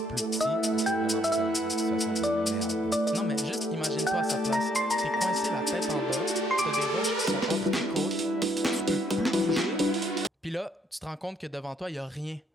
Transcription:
Already playing: A3 E4 G4 A4 D5 A5
0.04 B4 F#5
0.18 shaker
0.33 shaker
0.41 E5, shaker
0.64 shaker
0.79 shaker
0.86 G5, shaker
1.09 shaker
1.24 E5, shaker
1.32 E5, shaker
1.55 shaker
1.70 shaker
1.78 shaker
2.01 shaker
2.16 shaker
2.24 D5, shaker
2.47 shaker
2.62 shaker
2.69 shaker
2.92 D5, shaker
3.07 D5, shaker
3.15 shaker
3.38 G4, shaker
3.51 D5, shaker
3.60 A5, riser, shaker
3.84 shaker
3.99 shaker
4.07 G5, shaker
4.30 shaker
4.45 shaker
4.53 A#5, shaker
4.75 C6, shaker
4.90 A#5, shaker
4.98 A#5, shaker
5.14 A#5
5.21 A#5, shaker
5.36 shaker
5.44 shaker
5.67 shaker
5.82 shaker
5.90 shaker
6.13 shaker
6.28 shaker
6.36 shaker
6.51 C6
6.59 D6, shaker
6.74 D6, shaker
6.82 shaker
7.04 shaker
7.20 shaker
7.27 G3 D4 E4 F#4 B4, kick, closed hi-hat, riser
7.35 B4
7.42 snare
7.50 G3 D4 E4 F#4 B4, open hi-hat
7.65 G3 D4 E4 F#4 B4
7.73 snare, closed hi-hat
7.96 G3 D4 E4 F#4 B4 F#5, open hi-hat
8.11 open hi-hat
8.19 closed hi-hat
8.42 G3 D4 E4 F#4 B4, kick, open hi-hat
8.57 closed hi-hat
8.65 snare, closed hi-hat
8.88 G3 D4 E4 F#4 B4, open hi-hat
9.10 G3 D4 E4 F#4 B4, kick, closed hi-hat
9.25 snare
9.33 G3 D4 E4 F#4 B4, open hi-hat
9.48 G3 D4 E4 F#4 B4
9.56 snare, closed hi-hat
9.79 G3 D4 E4 F#4 B4, open hi-hat
9.94 open hi-hat
10.02 closed hi-hat
10.17 open hi-hat

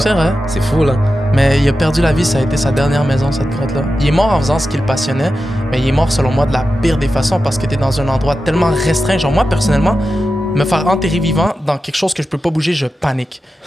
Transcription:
Already playing: G#1 G#2 A#3 G#4 D#5
2.02 A#2
8.55 F#4
9.64 G#1 G#2 G#3

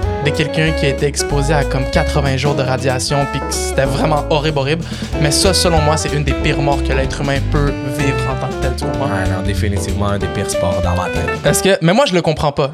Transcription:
Already playing: F#3 B3 E4 A4 C#5
0.02 F#2 G#3 G#4, kick, crash
0.23 F#3 B3 E4 A4 B4 C#5
0.34 closed hi-hat
0.45 C#4 C#5
0.54 open hi-hat
0.66 C#2 C#4 C#5, open hi-hat
0.87 E3 A3 D#4 G#4 B4
0.98 cross-stick, closed hi-hat
1.18 F#3 F#4, open hi-hat
1.29 A1 G#3 G#4, open hi-hat
1.51 B3 B4
1.62 closed hi-hat
1.72 C#4 C#5
1.81 open hi-hat
1.93 C#2 C#4 C#5, open hi-hat
2.14 F#3 B3 E4 A4 C#5
2.25 F2, cross-stick, closed hi-hat
2.45 D#3 E3 A3 D#4 G#4 B4, snare, ride
2.57 F#2
2.77 E3 E4, snare
2.89 closed hi-hat
3.08 E2 A3 A4
3.20 C#2, open hi-hat
3.41 E3 A3 D#4 G#4 B4
3.53 F#3 F#4, cross-stick, closed hi-hat
3.72 C#3 C#4, open hi-hat
3.85 A1 G3 A#3 C#4 E4 A4, open hi-hat
4.17 closed hi-hat
4.36 open hi-hat
4.49 E1, open hi-hat
4.81 snare
4.91 snare
5.02 snare
5.12 D2 D3 E3 G3 C4 E4 A4, kick, crash
5.44 E2 B3 B4, hi-hat pedal, ride
5.64 kick, ride
5.76 F2 A3 A4, ride
5.98 G3 G4
6.07 D2, hi-hat pedal, ride
6.28 E3 E4, kick, ride
6.40 A1 D3 G3 C4 F4 A4
6.71 C2, hi-hat pedal, ride
6.92 D3 G3 C4 E4 A4, ride
7.02 F1, ride
7.23 snare
7.35 G1, hi-hat pedal, ride
7.55 snare, ride
7.66 A1 D3 D4, ride
7.98 B1 D3 G3 A3 C4 F4 A4, hi-hat pedal, ride
8.18 ride
8.29 C2 G3 G4
8.50 F3 F4, snare
8.62 D2, hi-hat pedal, ride
8.81 D3 G3 C4 D4 F4 A4, ride
8.94 A2, ride
9.25 G2, hi-hat pedal, ride
9.45 kick, ride
9.56 F2, ride
9.76 E3 A3 D4 G4 B4, ride
9.88 E2, hi-hat pedal, ride
10.08 ride
10.20 D2 D3 G3 C4 F4 G4 A4, ride
10.52 G2 D4 D5, hi-hat pedal, ride
10.72 snare, ride
10.83 F2 C4 C5, ride
11.05 B3 B4
11.15 E2 D3 G3 C4 F4 A4, hi-hat pedal, ride
11.27 A3 A4
11.34 snare, ride
11.46 D2 G3 G4, ride

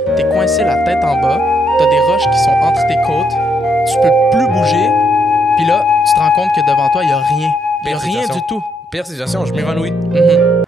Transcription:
Already playing: D#4 G4 A#4 C5
0.05 D#2 C#5
0.32 G4 D#5
0.60 C#4 F5
0.87 G4
1.13 A#4 G5
1.39 G4 G#5
1.68 C5 A#5
1.97 G4
2.22 A#2 G5
2.52 G4
2.77 C#4 F5
3.05 G4 G#5
3.34 A#4 G5
3.62 G4 F5
3.91 C5 G5
4.21 G4
4.46 G#2 C4 F4 G#4 D#5 G#5
9.26 A#1 A#2
9.55 G#3
9.84 G4
10.11 C5
10.36 G#4 A#4 D5

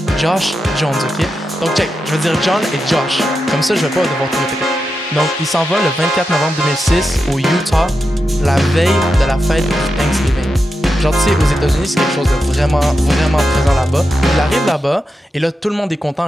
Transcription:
Already playing: D#3 G#3 F4, riser
0.08 F1 D#4 F4 G#4 C5, kick, snare, closed hi-hat, shaker
0.37 shaker
0.52 A#1, closed hi-hat, shaker
0.65 D#4 F4 G#4 C5, kick, snare, closed hi-hat, shaker
0.81 F1
0.93 D#4 F4 G#4 C5, shaker
1.09 closed hi-hat, shaker
1.21 kick, snare, closed hi-hat, shaker
1.37 F1
1.49 shaker
1.65 D#4 F4 G#4 C5, closed hi-hat, shaker
1.78 F1, kick, snare, closed hi-hat, shaker
1.94 F1
2.07 shaker
2.22 closed hi-hat, shaker
2.34 C#2 C#3 C4 C#4 F4 G#4 C5, kick, snare, closed hi-hat, shaker
2.44 snare
2.54 snare
2.63 snare, shaker
2.79 shaker
2.91 C#4 F4 G#4 C5, kick, snare, closed hi-hat, shaker
3.19 F2 C#4 F4 G#4 C5, snare, shaker
3.35 closed hi-hat, shaker
3.48 C#4 F4 G#4 C5, kick, snare, closed hi-hat, shaker
3.76 snare, shaker
3.92 C#2, closed hi-hat, shaker
4.04 G#1 C#4 F4 G#4 C5, kick, snare, closed hi-hat, shaker
4.32 C#4 F4 G#4 C5, snare, shaker
4.48 closed hi-hat, shaker
4.61 C#4 F4 G#4 C5
5.17 C#4 F4 G#4 C5
5.74 C#4 F4 G#4 C5
6.02 C#4 F4 G#4 C5
6.31 C#4 F4 G#4 C5
6.59 C#4 F4 G#4 C5
6.87 F1 D#3 G#3 D#4 F4 G#4 C5, kick, closed hi-hat, crash, shaker
7.04 closed hi-hat
7.16 kick, shaker
7.32 closed hi-hat, shaker
7.44 D#4 F4 G#4 C5, snare, closed hi-hat, shaker
7.60 closed hi-hat
7.72 D#4 F4 G#4 C5, kick, shaker
7.88 F1, closed hi-hat, shaker
8.01 closed hi-hat, shaker
8.17 closed hi-hat
8.29 shaker
8.45 F2, closed hi-hat, shaker
8.57 snare, closed hi-hat, shaker
8.73 closed hi-hat
8.82 closed hi-hat
8.86 D#4 F4 G#4 C5, shaker
8.91 closed hi-hat
9.02 F2, closed hi-hat, shaker
9.14 G#1 D#4 F4 G#4 C5, kick, closed hi-hat, shaker
9.30 closed hi-hat
9.42 shaker
9.58 F1, closed hi-hat, shaker
9.71 D#4 F4 G#4 C5, snare, closed hi-hat, shaker
9.87 closed hi-hat
9.99 C2 D#4 F4 G#4 C5, snare, shaker
10.15 snare, closed hi-hat, shaker
10.27 kick, closed hi-hat, shaker
10.43 closed hi-hat
10.56 kick, shaker
10.72 closed hi-hat, shaker
10.84 G#1, snare, closed hi-hat, shaker
11.00 closed hi-hat
11.12 D#4 F4 G#4 C5, shaker
11.28 F2, closed hi-hat, shaker
11.40 C#2 C#3 C4 C#4 F4 G#4 C5, kick, closed hi-hat, shaker
11.56 closed hi-hat
11.69 kick, shaker
11.85 closed hi-hat, shaker
11.97 C#4 F4 G#4 C5, snare, closed hi-hat, shaker
12.13 closed hi-hat
12.25 C#4 F4 G#4 C5, kick, shaker
12.41 C#2, closed hi-hat, shaker
12.44 closed hi-hat
12.47 closed hi-hat
12.51 closed hi-hat
12.54 closed hi-hat, shaker
12.58 closed hi-hat
12.66 closed hi-hat
12.70 closed hi-hat
12.81 snare, shaker
12.98 C#2, closed hi-hat, shaker
13.10 snare, closed hi-hat, shaker
13.26 closed hi-hat
13.38 C#4 F4 G#4 C5, snare, shaker
13.54 C#2, closed hi-hat, shaker
13.67 F2 C#4 F4 G#4 C5, kick, closed hi-hat, shaker
13.83 closed hi-hat
13.86 closed hi-hat
13.89 closed hi-hat
13.92 closed hi-hat, shaker
13.95 closed hi-hat
13.99 closed hi-hat
14.03 closed hi-hat
14.07 closed hi-hat
14.11 C#2, closed hi-hat, shaker
14.23 C#4 F4 G#4 C5, snare, closed hi-hat, shaker
14.52 C#4 F4 G#4 C5, snare, shaker
14.67 snare, closed hi-hat, shaker

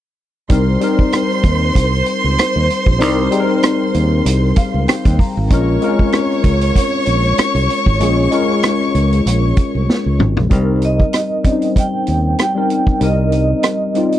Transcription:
0.49 C2 G3 C4 D#4 A#4 C5 C6, kick, closed hi-hat
0.80 G3 C4 D#4 A#4, closed hi-hat
0.99 kick
1.12 cross-stick, closed hi-hat
1.30 cross-stick
1.44 D#2, kick, closed hi-hat
1.75 C2, kick, closed hi-hat
2.06 closed hi-hat
2.24 C#2
2.38 cross-stick, closed hi-hat
2.56 D#2
2.70 closed hi-hat
2.86 A#1, kick
2.99 C2 G3 C4 D#4 A#4, closed hi-hat
3.30 G3 C4 D#4 G#4, closed hi-hat
3.40 A#4
3.63 cross-stick, closed hi-hat
3.94 D#2, closed hi-hat
4.25 C2, closed hi-hat
4.56 F5, kick, closed hi-hat
4.74 C#2
4.88 G5, cross-stick, closed hi-hat
5.05 D#2, kick, closed hi-hat
5.19 A#5, kick, open hi-hat
5.37 G#1
5.50 A#1 G#3 C#4 F4 A#4 C#5 C#6, kick, closed hi-hat
5.81 G#3 C4 F4 A#4, closed hi-hat
5.89 C#4
5.99 kick
6.12 cross-stick, closed hi-hat
6.31 cross-stick
6.44 C#2, kick, closed hi-hat
6.61 closed hi-hat
6.75 kick, closed hi-hat
7.06 A#1, closed hi-hat
7.38 muted fingered electric bass stroke, cross-stick, closed hi-hat
7.55 C2, closed hi-hat
7.70 closed hi-hat
7.86 G#1, kick
8.00 A#1 G#3 C#4 F4 G#4, closed hi-hat
8.31 G#3 C#4 F4 A#4, closed hi-hat
8.63 cross-stick, closed hi-hat
8.81 cross-stick
8.95 C#2, closed hi-hat
9.12 closed hi-hat
9.26 A#1, closed hi-hat
9.56 kick, closed hi-hat
9.75 C2
9.89 snare
10.06 C#2
10.19 G#1, mid tom
10.37 A#1, floor tom
10.49 C2 G3 C4 D#4 A#4, kick, closed hi-hat
10.82 D#5, closed hi-hat
11.00 kick
11.13 cross-stick, closed hi-hat
11.44 G3 C4 C#4 C5, kick, closed hi-hat
11.52 D#4
11.62 closed hi-hat
11.76 G5, kick, closed hi-hat
12.07 D#2, closed hi-hat
12.38 G5, cross-stick, closed hi-hat
12.55 G3 C4 D#4 A#4
12.70 closed hi-hat
12.87 kick
13.00 C2 G3 C4 D#4 A#4, closed hi-hat
13.04 D#5
13.32 D#5, closed hi-hat
13.63 cross-stick, closed hi-hat
13.94 G3 C4 D#4 F4, closed hi-hat
14.12 closed hi-hat

